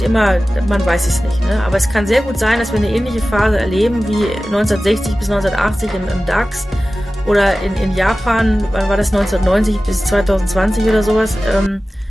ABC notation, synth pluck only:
X:1
M:4/4
L:1/16
Q:"Swing 16ths" 1/4=144
K:Fphr
V:1 name="Synth pluck"
d2 z4 z d2 z f2 z e2 z | a2 z2 b2 z a2 z a2 z4 | a2 z4 z c'2 z d'2 z e'2 z | f2 z2 g2 z f2 z f2 z4 |
f2 z4 z f2 z a2 z g2 z | g2 z2 =a2 z g2 z g2 z4 | g2 z4 z g2 z f2 z e2 z |]